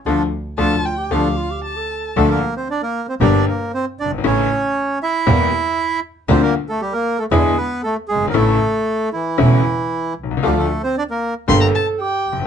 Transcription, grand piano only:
\new Staff \with { instrumentName = "Grand piano" } { \clef bass \time 4/4 \key d \minor \tempo 4 = 115 <d f a>8 r8 <d f a>8 r8 <d f a>8 r4. | <d, d f a d' a'>8 r4. <g,, g, d g bes g'>8 r4 r32 fis,,32 g,,32 gis,,32 | <a,, a, cis e a e'>8 r4. <e, e g bes g'>8 r4. | <d, d g bes f'>8 r4. <e, d e gis b e'>8 r4 r32 fis,,32 g,,32 gis,,32 |
<a,, a, cis e a e'>8 r4. <e,, e, cis e a e'>8 r4 r32 b,,32 c,32 cis,32 | <d, d f a f'>8 r4. <g,, g, d g bes g'>8 r4 r32 fis,,32 g,,32 r32 | }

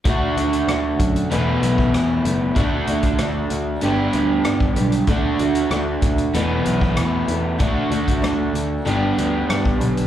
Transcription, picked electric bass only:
\new Staff \with { instrumentName = "Picked electric bass" } { \clef bass \time 4/4 \key d \major \tempo 4 = 95 d,8 d,8 d,8 fis,8 e,,8 b,,8 e,8 fis,,8 | d,8 d,8 d,8 d,8 g,,8 d,8 g,8 b,,8 | d,8 d,8 d,8 d,8 e,,8 b,,8 e,8 e,8 | d,8 d,8 d,8 d,8 g,,8 d,8 g,8 b,,8 | }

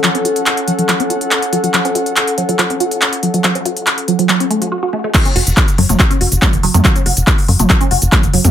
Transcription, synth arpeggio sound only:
\new Staff \with { instrumentName = "Synth arpeggio sound" } { \clef bass \time 4/4 \key fis \minor \tempo 4 = 141 fis16 cis'16 fis'16 r8. fis16 fis16 fis16 cis'16 fis'16 r8. fis16 fis16 | fis16 cis'16 fis'16 r8. fis16 fis16 fis16 cis'16 fis'16 r8. fis16 fis16 | fis16 cis'16 fis'16 r8. fis16 fis16 fis16 cis'16 a16 fis16 fis'16 fis'16 a16 a16 | fis16 cis'16 fis'16 r8. fis16 fis16 fis16 cis'16 fis'16 r8. fis16 fis16 |
fis16 cis'16 fis'16 r8. fis16 fis16 fis16 cis'16 fis'16 r8. fis16 fis16 | }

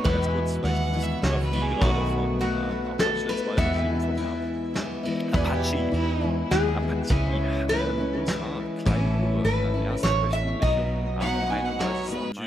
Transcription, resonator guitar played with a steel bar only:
\new Staff \with { instrumentName = "Resonator guitar played with a steel bar" } { \time 3/4 \key e \major \tempo 4 = 102 b'4 r2 | r4 fis'4 a'8 b'8 | e''2~ e''8 r8 | r2 gis'4~ |
gis'4 b'4. r8 | r4 b'4 cis''8 e''8 | dis''4 r2 | }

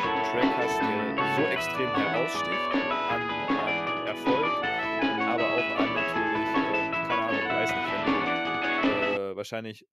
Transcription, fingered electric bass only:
\new Staff \with { instrumentName = "Fingered electric bass" } { \clef bass \time 4/4 \key e \mixolydian \tempo 4 = 157 fis,8 r16 cis,8 r16 fis,8 a,8. cis,8. fis,8 | e,8 r16 d,8 e8 r16 gis,16 r16 e,8 r16 b,,8 b,,16 | e,8. d,8 e,8. b,,8 r8 d,16 r16 b,,8 | a,,8 r16 gis,,8 a,8 r16 cis,16 r16 a,,8 r16 e,8 e,16 |
a,,8. gis,,8 a,,8. e,8 r8 fis,,8 e,,8 | e,,8 r16 d,8 e,8 r16 gis,,16 r16 e,,8 r16 b,,8 b,,16 | }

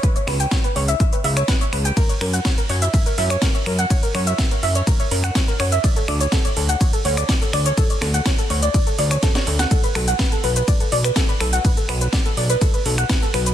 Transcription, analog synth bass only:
\new Staff \with { instrumentName = "Analog synth bass" } { \clef bass \time 4/4 \key b \minor \tempo 4 = 124 r8 cis,8 r8 cis,8 r8 cis,8 r8 cis,8 | r8 fis,8 r8 fis,8 r8 fis,8 r8 fis,8 | r8 fis,8 r8 fis,8 r8 fis,8 r8 fis,8 | r8 d,8 r8 d,8 r8 d,8 r8 d,8 |
r8 d,8 r8 d,8 r8 d,8 r8 d,8 | r8 b,,8 r8 b,,8 r8 b,,8 r8 b,,8 | r8 b,,8 r8 b,,8 r8 b,,8 r8 b,,8 | }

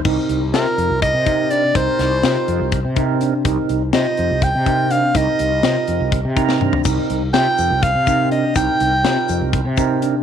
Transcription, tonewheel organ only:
\new Staff \with { instrumentName = "Tonewheel organ" } { \time 7/8 \key c \minor \tempo 4 = 123 <c c' ees' bes'>4 <c c' ees' bes'>4 r8 <c c' ees' bes'>4 | <c c' ees' bes'>4 <c c' ees' bes'>4 r8 <c c' ees' bes'>4 | <c c' ees' bes'>4 <c c' ees' c''>4 r8 <c c' ees' bes'>4 | <c c' ees' bes'>4 <c c' ees' bes'>4 r8 <c c' ees' bes' bes''>4 |
<c c' ees' bes'>4 <c c' ees' bes'>4 r8 <c c' ees' bes'>4 | <c c' ees' bes'>4 <c c' ees' bes'>4 r8 <c c' ees' bes'>4 | }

